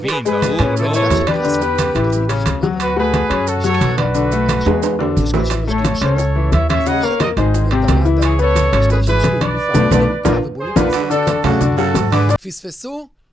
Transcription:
0.08 trumpet section G#4 B4, high conga, high timbale, maracas
0.25 upright piano G#3 G#4, trumpet section G#4 B4, high conga, maracas
0.42 high conga, high timbale, maracas
0.59 upright bass A2, upright piano C#4 C#5, high conga, high timbale, maracas
0.77 trumpet section E4 A4, high conga, maracas
0.93 upright piano E3 E4, trumpet section A4 C#5, high conga, maracas
1.10 upright bass E2, high conga, high timbale, low timbale, maracas
1.27 upright piano D4 D5, trumpet section G4 B4, high conga, high timbale, maracas
1.44 upright piano D3 D4, high conga, maracas
1.61 upright piano B3 B4, high conga, maracas
1.78 high conga, high timbale, maracas
1.95 upright bass A1, upright piano E3 E4, high conga, high timbale, maracas
2.12 high conga, maracas
2.29 upright piano C#3 C#4, high conga, high timbale, maracas
2.45 upright bass D2, high conga, high timbale, maracas
2.63 upright piano F#3 F#4, high conga, maracas
2.80 trumpet section F#4 B4, high conga, high timbale, maracas
2.96 upright piano A3 F#4, trumpet section G#4 B4, high conga
3.14 high conga, high timbale, maracas
3.29 upright bass F#2, upright piano C#4 C#5, high conga, high timbale, maracas
3.47 trumpet section F#4 A4, high conga, maracas
3.64 upright piano F#3 F#4, trumpet section A4 C#5, high conga, maracas
3.81 upright bass B1, high conga, high timbale, maracas
3.98 upright piano D4 D5, trumpet section F#4 B4, high conga, high timbale, maracas
4.15 upright piano D3 D4, high conga, maracas
4.32 upright piano A3 A4, high conga, maracas
4.49 high conga, high timbale, maracas
4.65 upright bass E2, upright piano G#3 G#4, high conga, high timbale, maracas
4.83 high conga, high timbale, maracas
4.99 upright piano D3 D4, high conga, low timbale
5.16 upright bass A1, high conga, maracas
5.34 upright piano E3 E4, high conga, low timbale, maracas
5.50 high bongo, high conga, high timbale, maracas
5.67 upright piano A3 A4, trumpet section A4 C#5, high conga
5.85 high bongo, high conga, high timbale, maracas
6.01 upright bass C#2, upright piano C#4 C#5, trumpet section A4 C#5, high bongo, high conga, high timbale, maracas
6.18 high bongo, high conga, maracas
6.35 upright piano E3 E4, high bongo, high conga
6.52 upright bass D#2, trumpet section C#5 E5, high bongo, low bongo, high conga, high timbale, maracas
6.69 upright piano C#4 C#5, trumpet section C#5 E5, high bongo, high conga, high timbale, maracas
6.86 upright piano C#3 C#4, trumpet section D#5 F#5, high bongo, high conga, maracas
7.03 upright piano A#3 A#4, trumpet section C#5 F5, high conga
7.20 trumpet section A#4 D#5, high bongo, high conga, high timbale, maracas
7.37 upright bass G#1, upright piano D#3 D#4, trumpet section G#4 C5, high bongo, high conga, high timbale, maracas
7.54 high bongo, high conga, maracas
7.71 upright piano C3 C4, high bongo, high conga, high timbale
7.88 upright bass C#2, high bongo, low bongo, high conga, high timbale, low timbale, maracas
8.05 upright piano E3 E4, high bongo, maracas
8.22 trumpet section G#4 C#5, high bongo, high conga, high timbale, maracas
8.39 upright piano B3 B4, trumpet section A4 C#5, high conga, maracas
8.55 high bongo, high conga, high timbale, maracas
8.72 upright bass G#1, upright piano C#4 C#5, high bongo, high conga, high timbale, maracas
8.90 trumpet section G#4 B4, high bongo, high conga, maracas
9.07 upright piano E3 E4, trumpet section G#4 B4, high bongo, high conga, maracas
9.23 upright bass B1, high bongo, low bongo, high conga, high timbale, maracas
9.41 upright piano D4 D5, trumpet section B4 D5, high bongo, high conga, high timbale, maracas
9.74 upright bass B1, upright piano A3 B3 D4, low bongo, high conga, high timbale, maracas
9.91 upright bass B1, upright piano A3 B3 D4, low bongo, high conga, high timbale, maracas
10.25 upright bass A#1, upright piano A#3 D4 F4, low bongo, high conga, high timbale, maracas
10.60 trumpet section G#4 C5
10.76 upright bass A#1, upright piano A#3 D4 F4, trumpet section F#4 B4, low bongo, high conga, high timbale, maracas
10.92 baritone saxophone D3, high bongo, high conga, high timbale, maracas
11.10 upright piano D3 D4 D5, trumpet section F#4 A4, high conga, maracas
11.27 high bongo, high conga, high timbale, maracas
11.44 upright bass F#2, baritone saxophone C#3, upright piano A3 A4 A5, trumpet section D4 F#4, high bongo, high conga, low conga, high timbale, maracas
11.61 upright piano D3 D4 D5, high bongo, high conga, low conga, maracas
11.77 baritone saxophone C#3, upright piano F#3 F#4 F#5, trumpet section F#4 A4, high bongo
11.94 upright bass G#2, high bongo, low bongo, high conga, high timbale, low timbale, maracas
12.12 baritone saxophone D3, upright piano D4 D5 D6, trumpet section G#4 B4, high bongo, high conga, high timbale, maracas
12.29 upright piano D3 D4 D5, trumpet section B4 D5, high bongo, maracas

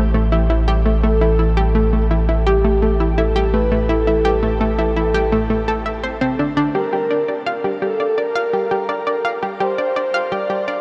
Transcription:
Already playing: analog synth bass A1
0.14 synth arpeggio sound A3
0.32 synth arpeggio sound E4
0.50 synth arpeggio sound E4
0.68 synth arpeggio sound G4
0.86 synth arpeggio sound A3
1.03 synth arpeggio sound A3, soft synth lead A4
1.21 synth arpeggio sound E4
1.39 synth arpeggio sound E4
1.57 synth arpeggio sound G4
1.75 synth arpeggio sound A3
1.93 synth arpeggio sound A3
2.11 synth arpeggio sound E4
2.29 synth arpeggio sound E4
2.46 soft synth lead G4, synth arpeggio sound G4
2.64 synth arpeggio sound A3
2.82 synth arpeggio sound A3
3.00 synth arpeggio sound E4
3.18 synth arpeggio sound E4, soft synth lead A4
3.36 synth arpeggio sound G4
3.53 synth arpeggio sound A3, soft synth lead B4
3.72 synth arpeggio sound A3
3.89 synth arpeggio sound E4, soft synth lead A4
4.07 synth arpeggio sound E4
4.25 synth arpeggio sound G4
4.43 synth arpeggio sound A3
4.61 synth arpeggio sound A3
4.79 synth arpeggio sound E4
4.96 synth arpeggio sound E4
5.14 synth arpeggio sound G4
5.32 synth arpeggio sound A3
5.50 synth arpeggio sound A3
5.68 synth arpeggio sound A4
5.86 synth arpeggio sound E5
6.04 synth arpeggio sound C5
6.21 synth arpeggio sound C4
6.39 synth arpeggio sound D4
6.57 synth arpeggio sound D4
6.75 synth arpeggio sound G4, soft synth lead A#4
6.93 synth arpeggio sound G4
7.11 synth arpeggio sound D5
7.28 synth arpeggio sound D5
7.46 synth arpeggio sound F5
7.64 synth arpeggio sound G4
7.82 synth arpeggio sound G4, soft synth lead A4
8.00 synth arpeggio sound D5
8.18 soft synth lead A#4, synth arpeggio sound D5
8.35 synth arpeggio sound F5
8.53 synth arpeggio sound G4
8.71 synth arpeggio sound G4
8.89 synth arpeggio sound D5
9.07 synth arpeggio sound D5
9.25 synth arpeggio sound F5
9.43 synth arpeggio sound G4
9.60 synth arpeggio sound G4, soft synth lead C5
9.78 synth arpeggio sound D5
9.96 synth arpeggio sound D5
10.14 synth arpeggio sound F5
10.32 synth arpeggio sound G4, soft synth lead D5
10.50 synth arpeggio sound G4
10.68 synth arpeggio sound D5

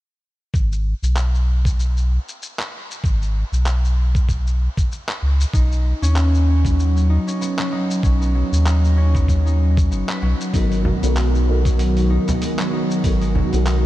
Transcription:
0.54 sub bass G#1, kick, shaker
0.72 shaker
1.03 sub bass B1, shaker
1.17 clap, shaker
1.35 shaker
1.65 kick, shaker
1.80 shaker
1.97 shaker
2.29 shaker
2.43 shaker
2.60 clap, shaker
2.91 shaker
3.04 sub bass G#1, kick, shaker
3.22 shaker
3.52 sub bass B1, shaker
3.66 clap, shaker
3.85 shaker
4.15 kick, shaker
4.29 kick, shaker
4.47 shaker
4.77 kick, shaker
4.92 shaker
5.09 clap, shaker
5.22 sub bass C#2
5.41 shaker
5.53 sub bass B1, harp D#4, kick, shaker
5.72 shaker
6.02 sub bass D#2, harp C#4, shaker
6.16 harp B3, clap, shaker
6.34 shaker
6.65 harp F#3, kick, shaker
6.79 shaker
6.97 shaker
7.10 harp D#4
7.27 harp C#4, shaker
7.41 harp B3, shaker
7.59 harp F#3, clap, shaker
7.72 harp D#4
7.91 shaker
8.03 sub bass B1, harp C#4, kick, shaker
8.21 harp B3, shaker
8.35 harp F#3
8.52 sub bass D#2, shaker
8.66 harp D#4, clap, shaker
8.85 shaker
8.97 harp C#4
9.15 harp B3, kick, shaker
9.28 harp F#3, kick, shaker
9.46 harp D#4, shaker
9.77 kick, shaker
9.91 sub bass F#1, harp B3, shaker
10.09 harp B4, clap, shaker
10.22 sub bass B1, harp F#3
10.41 shaker
10.52 sub bass G#1, ambient pad D#3 F#3 G#3 B3 F#4, felt piano B3 D#4 F#4 A#4, harp D#4, kick, open hi-hat, shaker
10.72 open hi-hat, shaker
10.85 frame drum
11.02 sub bass B1, felt piano B3 D#4 F#4 A#4, harp B3, open hi-hat, shaker
11.16 harp G#3, clap, open hi-hat, shaker
11.35 shaker
11.47 felt piano B3 D#4 F#4 A#4
11.65 harp F#3, kick, open hi-hat, shaker
11.79 open hi-hat, shaker
11.97 open hi-hat, shaker
12.10 harp D#4
12.28 harp B3, open hi-hat, frame drum, shaker
12.41 harp G#3, open hi-hat, shaker
12.59 harp F#3, clap, open hi-hat, shaker
12.73 harp D#4
12.91 shaker
13.03 sub bass G#1, felt piano B3 D#4 F#4 A#4, harp B3, kick, open hi-hat, shaker
13.21 harp G#3, open hi-hat, shaker
13.35 harp F#3, frame drum
13.52 sub bass B1, felt piano B3 D#4 F#4 A#4, open hi-hat, shaker
13.66 harp D#4, clap, open hi-hat, shaker

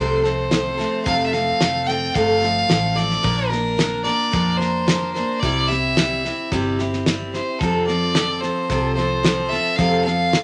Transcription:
Already playing: fingered electric bass C2, steel-string acoustic guitar F2 C3 F3 A3 C4, fiddle C5
0.00 steel-string acoustic guitar A4
0.23 steel-string acoustic guitar F3 A3 C4 A4, fiddle C5, snare
0.51 steel-string acoustic guitar F3 A3 C4 A4, snare, hi-hat pedal
0.77 steel-string acoustic guitar F3 A3 C4 A4, snare
1.05 fingered electric bass F1, steel-string acoustic guitar F2 C3 F3 A3 C4 A4, fiddle F5, kick, snare
1.26 fiddle E5
1.33 steel-string acoustic guitar F3 A3 C4 A4, fiddle F5, snare
1.60 fingered electric bass F1, steel-string acoustic guitar F3 A3 C4 A4, snare, hi-hat pedal
1.87 steel-string acoustic guitar F3 A3 C4 A4, fiddle G5, snare
2.14 fingered electric bass G1, steel-string acoustic guitar F2 C3 F3 A3 C4 A4, fiddle F5, kick, snare
2.42 steel-string acoustic guitar F3 A3 C4 A4, snare
2.69 fingered electric bass A1, steel-string acoustic guitar F3 A3 C4 A4, snare, hi-hat pedal
2.96 steel-string acoustic guitar F3 A3 C4 A4, fiddle D5, snare
3.10 snare
3.23 fingered electric bass A#1, steel-string acoustic guitar A#2 F3 A#3 D4 A#4, kick, snare
3.49 steel-string acoustic guitar A#3 D4 A#4, fiddle A#4, snare
3.77 steel-string acoustic guitar F3 A#3 D4 A#4, snare, hi-hat pedal
4.03 steel-string acoustic guitar A#3 D4 A#4, fiddle D5, snare
4.31 fingered electric bass F2, steel-string acoustic guitar A#2 F3 A#3 D4 A#4, kick, snare
4.57 steel-string acoustic guitar D4 A#4, fiddle C5, snare
4.61 steel-string acoustic guitar A#3
4.87 steel-string acoustic guitar F3 A#3 D4 A#4, snare, hi-hat pedal
5.13 steel-string acoustic guitar D4 A#4, fiddle C5, snare
5.17 steel-string acoustic guitar A#3
5.40 fingered electric bass C2, steel-string acoustic guitar C3 G3 C4, fiddle D5, kick, snare
5.44 steel-string acoustic guitar E4 G4
5.68 steel-string acoustic guitar C4 E4 G4, fiddle E5, snare
5.97 steel-string acoustic guitar G3 C4 E4 G4, snare, hi-hat pedal
6.24 steel-string acoustic guitar C4 E4 G4, snare
6.52 fingered electric bass G1, steel-string acoustic guitar C3 G3 C4 E4 G4, kick, snare
6.79 steel-string acoustic guitar C4 E4 G4, snare
6.93 snare
7.06 steel-string acoustic guitar G3 C4 E4 G4, snare, hi-hat pedal
7.33 steel-string acoustic guitar C4 E4 G4, fiddle C5, snare
7.59 fingered electric bass F2, steel-string acoustic guitar F2 C3 F3 C4 F4 A4, fiddle A4, kick, snare
7.87 steel-string acoustic guitar F3 C4 F4 A4, fiddle D5, snare
8.15 steel-string acoustic guitar F3 C4 F4 A4, snare, hi-hat pedal
8.40 steel-string acoustic guitar C4 F4 A4, fiddle C5, snare
8.44 steel-string acoustic guitar F3
8.70 fingered electric bass C2, steel-string acoustic guitar F2 C3 F3 C4 F4 A4, kick, snare
8.95 steel-string acoustic guitar C4 F4 A4, fiddle C5, snare
8.99 steel-string acoustic guitar F3
9.23 steel-string acoustic guitar F3 C4 F4 A4, snare, hi-hat pedal
9.49 steel-string acoustic guitar C4 F4 A4, fiddle E5, snare
9.53 steel-string acoustic guitar F3
9.76 steel-string acoustic guitar F2 C3 F3 C4 F4 A4, fingered electric bass F2, fiddle F5, kick, snare
10.04 steel-string acoustic guitar F3 C4 F4 A4, fiddle F5, snare
10.33 steel-string acoustic guitar F3 C4 F4 A4, snare, hi-hat pedal

